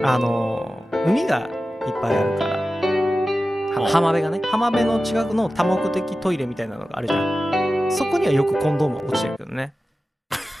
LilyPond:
<<
  \new Staff \with { instrumentName = "Clean electric guitar" } { \time 4/4 \key g \major \tempo 4 = 102 c''4 r2. | e'8. fis'8. g'2 b'8 | d''4 r2. | e'8. fis'8. g'2 a'8 | }
  \new Staff \with { instrumentName = "Grand piano" } { \time 4/4 \key g \major << { r2 r8 <c'' e''>8 <a' c'' a''>16 <fis' a' b''>8. | r1 | r1 | r1 | } \\ { <c' e' a'>4~ <c' e' a'>16 r16 <c' e' a'>16 <c' e' a'>4.~ <c' e' a'>16 <d' g' b'>8~ | <d' g' b'>8 r16 <g d' d''>4. r16 <d' g' d''>4~ <d' g' d''>16 r16 | <d' fis' a'>4~ <d' fis' a'>16 r16 <d' fis' c''>16 <d' fis' c''>4.~ <d' fis' c''>16 r8 | <d' g' b'>8. <g d' b'>4. r16 <d' g' b'>4 <e' a' c''>8 | } >> }
  \new Staff \with { instrumentName = "Grand piano" } { \clef bass \time 4/4 \key g \major <a, e>2.~ <a, e>8 <g, d>8~ | <g, d>2.~ <g, d>8 r8 | <d, a,>1 | <g, d>2.~ <g, d>8 <a, e>8 | }
>>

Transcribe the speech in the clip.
あのー、海がいっぱいあるから。浜辺がね、浜辺の近くの多目的トイレみたいなのがあるじゃん。そこにはよくコンドームは落ちてるけどね。